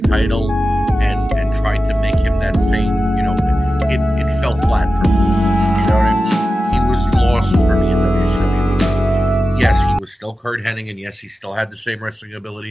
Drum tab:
CC |------|------|x-----|------|
HH |x-xx-x|x-xx-x|x-xx-x|x-xx-x|
SD |---r--|---r--|---o--|---o--|
BD |o-o--o|o-o--o|o-o--o|o----o|